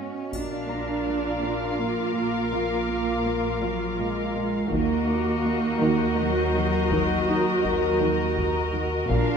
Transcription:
0.00 0.18 G#2 soft
0.00 0.33 B3 soft
0.00 0.33 C#4 soft
0.00 0.29 F#4 soft
0.00 0.29 D#5 soft
0.00 0.36 F#5 soft
0.33 4.68 A#1 soft
0.33 0.55 A#2 soft
0.33 1.80 D4 medium
0.33 4.68 F4 soft
0.33 4.68 A#4 soft
0.33 4.68 F5 soft
0.33 4.69 F5 soft
0.33 4.32 F6 soft
0.33 taiko soft
0.33 triangle soft
0.69 0.92 A#3 soft
0.69 4.59 A#5 soft
1.06 1.28 A#3 soft
1.06 4.32 D6 soft
1.43 1.65 A#2 medium
1.79 2.01 A#2 soft
1.79 2.52 A#3 medium
2.16 2.38 A#2 soft
2.53 2.75 A#2 medium
2.53 3.60 A#3 medium
2.53 4.75 F6 soft
2.89 3.11 A#3 soft
3.26 3.48 A#3 soft
3.62 3.84 A#2 medium
3.62 3.99 F#3 medium
3.99 4.21 A#2 soft
3.99 4.72 G#3 medium
4.35 4.57 A#2 soft
4.72 9.11 D#2 medium
4.72 4.94 D#3 medium
4.72 6.16 A#3 medium
4.72 9.11 F#4 soft
4.72 9.11 F#4 medium
4.72 9.07 A#4 soft
4.72 9.07 A#4 medium
4.72 9.11 D#5 medium
4.72 9.11 A#5 soft
4.72 8.71 F#6 soft
4.72 6.62 C#7 soft
4.72 taiko medium
5.08 5.30 D#4 soft
5.08 9.00 D6 soft
5.45 5.67 D#4 soft
5.45 8.71 G6 soft
5.81 6.04 D#3 medium
6.18 6.40 D#3 soft
6.18 6.91 F#3 medium
6.55 6.77 D#3 soft
6.62 7.25 C7 soft
6.91 7.13 D#3 medium
6.91 7.99 F#3 medium
6.91 taiko medium
7.28 7.50 D#4 medium
7.28 9.36 D#6 soft
7.64 7.86 D#4 medium
7.64 taiko medium
8.01 8.23 D#3 medium
8.38 8.60 D#3 soft
8.38 taiko medium
8.74 8.96 D#3 medium
9.10 9.36 A#1 medium
9.10 9.33 A#2 medium
9.10 9.36 D4 medium
9.10 9.36 F4 soft
9.10 9.36 F4 medium
9.10 9.36 A#4 soft
9.10 9.36 A#4 medium
9.10 9.36 F5 soft
9.10 9.36 F5 medium
9.10 9.36 F6 medium
9.10 taiko medium

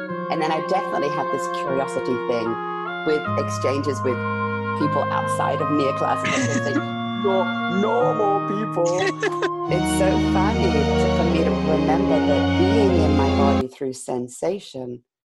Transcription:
0.00 0.13 D#3 soft
0.00 0.13 F#3 soft
0.00 0.11 D#4 soft
0.00 0.13 D#4 soft
0.00 3.21 F4 soft
0.00 0.13 F#4 soft
0.09 1.67 F3 soft
0.09 3.25 F4 medium
0.09 1.70 C5 medium
0.09 2.97 C#6 soft
0.49 2.07 C#4 soft
0.88 2.47 G#4 soft
1.29 3.29 F5 soft
1.68 3.29 F3 soft
1.68 2.48 A#4 medium
2.08 3.29 C#4 soft
2.47 2.88 G#4 medium
2.47 6.38 G#4 soft
2.87 3.29 C#5 soft
2.87 3.27 F5 medium
3.25 6.42 G#2 medium
3.25 6.08 G#3 medium
3.25 3.76 D#5 medium
3.25 6.35 C6 medium
3.65 5.21 A#3 soft
4.04 5.60 C4 soft
4.04 4.83 A#4 medium
4.43 6.00 A#4 soft
4.81 6.42 D#3 soft
4.81 5.61 C5 medium
5.22 6.78 A#3 soft
5.60 6.42 C4 soft
5.60 6.39 D#5 medium
6.01 7.58 A#4 soft
6.37 8.05 A#2 medium
6.37 7.96 A#3 medium
6.37 6.79 C#5 medium
6.37 8.77 C#6 medium
6.78 9.87 A#3 soft
6.78 8.00 F5 medium
7.19 8.43 C#4 soft
7.60 10.49 A#4 soft
8.00 9.67 D#3 soft
8.00 9.31 D#4 medium
8.00 8.82 D#5 medium
8.44 9.72 C#4 soft
8.84 9.23 C#6 soft
9.26 9.65 F4 medium
9.26 9.72 C#5 soft
9.26 9.68 C6 soft
9.67 12.05 D#2 medium
9.67 12.91 D#3 medium
9.67 10.07 F#3 medium
9.67 10.50 D#4 medium
9.67 10.46 F#4 medium
9.67 10.46 A#4 soft
9.67 10.06 F#5 medium
9.89 12.67 A#3 soft
10.09 10.50 G#3 medium
10.09 12.48 D#4 soft
10.09 11.27 F#5 medium
10.49 12.09 F#3 medium
10.49 11.29 A#3 medium
10.49 11.30 A#4 medium
10.49 12.09 A#4 soft
10.49 10.90 D#5 medium
10.71 11.89 D#5 medium
10.89 11.29 C#5 medium
10.89 11.29 F#5 medium
11.11 11.49 A#5 medium
11.29 11.69 C4 medium
11.29 12.09 G#4 medium
11.29 12.09 C5 medium
11.29 12.09 D#5 medium
11.29 11.70 F#5 medium
11.50 12.91 A#5 medium
11.70 12.88 C#4 medium
11.70 12.91 F#5 soft
11.91 12.91 D#5 soft
12.08 12.87 F#2 medium
12.08 12.88 F3 medium
12.08 12.46 A#4 medium
12.08 12.91 A#4 medium
12.08 12.87 D#5 medium
12.08 12.88 F#5 medium
12.47 12.91 D#4 soft
12.47 12.86 A#4 medium
12.69 12.91 A#3 soft
12.87 13.61 F2 medium
12.87 13.61 F3 medium
12.87 13.61 G#3 medium
12.87 13.61 C4 loud
12.87 13.61 G#4 medium
12.87 13.27 C5 medium
12.87 13.61 F5 medium
13.09 13.61 G#3 medium
13.27 13.61 F4 soft
13.27 13.61 C#5 medium
13.48 13.61 G#4 soft

